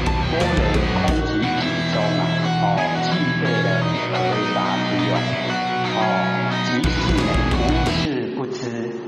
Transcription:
Already playing: distorted electric guitar B2 F#3 B3
0.06 picked electric bass D#2, overdriven electric guitar A5, kick, crash
0.23 overdriven electric guitar G5
0.40 picked electric bass D#2, distorted electric guitar B2 F#3 B3, overdriven electric guitar D5, snare, crash
0.57 picked electric bass D#2, overdriven electric guitar A4, kick
0.74 picked electric bass D#2, overdriven electric guitar F#4, kick, crash
0.92 picked electric bass F#2
1.08 kick, crash
1.42 distorted electric guitar E2 B2 E3, overdriven electric guitar F#4 F#5
1.60 overdriven electric guitar E4 E5
1.94 overdriven electric guitar E4 E5
2.44 overdriven electric guitar F#4 F#5
2.77 distorted electric guitar E2 B2 E3, overdriven electric guitar G#4 G#5
2.95 overdriven electric guitar F#4 F#5
3.10 overdriven electric guitar E4 E5
3.46 overdriven electric guitar C#4 C#5
3.63 overdriven electric guitar C#4 C#5
3.81 overdriven electric guitar D#4 D#5
3.94 distorted electric guitar B2 F#3 B3
4.15 overdriven electric guitar F#4 F#5
4.32 overdriven electric guitar D#4 D#5
4.66 overdriven electric guitar D#4 D#5
4.99 overdriven electric guitar D#4 D#5
5.16 overdriven electric guitar E4 E5
5.31 distorted electric guitar B2 F#3 B3
5.50 overdriven electric guitar F#4 F#5
5.84 overdriven electric guitar D#4 D#5
6.01 overdriven electric guitar C#4 C#5
6.51 overdriven electric guitar D#4 D#5
6.83 picked electric bass E1, distorted electric guitar E2 B2 E3, overdriven electric guitar B4 B5, kick, crash
7.02 picked electric bass B1, overdriven electric guitar B4 B5
7.09 kick
7.17 picked electric bass E1, overdriven electric guitar G#4, snare, crash
7.22 overdriven electric guitar G#5
7.34 picked electric bass E1, distorted electric guitar E2 B2 E3, kick
7.51 picked electric bass E2, overdriven electric guitar F#4 F#5, kick, crash
7.69 picked electric bass B1, overdriven electric guitar F#4 F#5, kick
7.86 picked electric bass E1, overdriven electric guitar E4 E5, snare, crash
8.02 picked electric bass E1

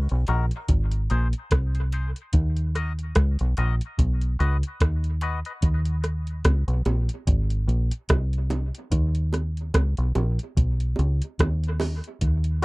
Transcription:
0.09 fingered electric bass B1, closed hi-hat
0.27 fingered electric bass A#1, synth stab D#4 F#4 A#4, closed hi-hat, high bongo
0.51 closed hi-hat
0.68 fingered electric bass G#1, kick, closed hi-hat
0.92 closed hi-hat
1.10 fingered electric bass A#1, synth stab D#4 G#4 C5, closed hi-hat
1.33 closed hi-hat
1.51 fingered electric bass C2, kick, cross-stick, closed hi-hat, high bongo
1.75 synth stab G#4 C5, closed hi-hat
1.92 synth stab D#4 G#4 C5, closed hi-hat, high bongo, low bongo
2.16 closed hi-hat
2.33 fingered electric bass D#2, kick, closed hi-hat
2.57 closed hi-hat
2.75 synth stab F#4 A#4 D#5, cross-stick, closed hi-hat
2.99 closed hi-hat
3.15 fingered electric bass C#2, kick, cross-stick, closed hi-hat, high bongo
3.39 fingered electric bass B1, closed hi-hat
3.57 fingered electric bass A#1, synth stab F#4 A#4 D#5, closed hi-hat, high bongo
3.81 closed hi-hat
3.98 fingered electric bass B1, kick, closed hi-hat
4.21 closed hi-hat
4.39 fingered electric bass C#2, synth stab F#4 B4 D#5, closed hi-hat
4.63 closed hi-hat
4.80 fingered electric bass D#2, kick, cross-stick, closed hi-hat, high bongo
5.04 closed hi-hat
5.21 synth stab F#4 B4 D#5, closed hi-hat, high bongo, low bongo
5.45 synth stab B4 D#5, closed hi-hat
5.62 fingered electric bass D#2, kick, closed hi-hat
5.85 closed hi-hat
6.04 cross-stick, closed hi-hat
6.27 closed hi-hat
6.45 fingered electric bass C#2, kick, cross-stick, closed hi-hat, high bongo
6.68 fingered electric bass B1, closed hi-hat
6.85 fingered electric bass A#1, closed hi-hat, high bongo
7.09 closed hi-hat
7.27 fingered electric bass G#1, kick, closed hi-hat
7.50 closed hi-hat
7.68 fingered electric bass A#1, closed hi-hat
7.91 closed hi-hat
8.09 fingered electric bass C2, kick, cross-stick, closed hi-hat, high bongo
8.33 closed hi-hat
8.50 closed hi-hat, high bongo, low bongo
8.75 closed hi-hat
8.92 fingered electric bass D#2, kick, closed hi-hat
9.15 closed hi-hat
9.33 cross-stick, closed hi-hat, high bongo
9.57 closed hi-hat
9.74 fingered electric bass C#2, kick, cross-stick, closed hi-hat, high bongo
9.97 fingered electric bass B1, closed hi-hat
10.15 fingered electric bass A#1, closed hi-hat, high bongo
10.39 closed hi-hat
10.57 fingered electric bass B1, kick, closed hi-hat
10.80 closed hi-hat
10.96 fingered electric bass C#2, closed hi-hat, high bongo
11.22 closed hi-hat
11.39 fingered electric bass D#2, kick, cross-stick, closed hi-hat, high bongo
11.64 closed hi-hat
11.80 cross-stick, open hi-hat, high bongo, low bongo
12.04 closed hi-hat
12.21 fingered electric bass D#2, kick, closed hi-hat
12.44 closed hi-hat

